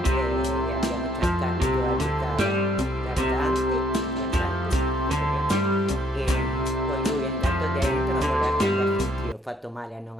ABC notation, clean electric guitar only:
X:1
M:4/4
L:1/8
Q:1/4=77
K:C
V:1 name="Clean electric guitar" clef=bass
C,3 F, C, D, G, C, | C,3 F, C, D, G, C, | C,3 F, C, D, G, C, |]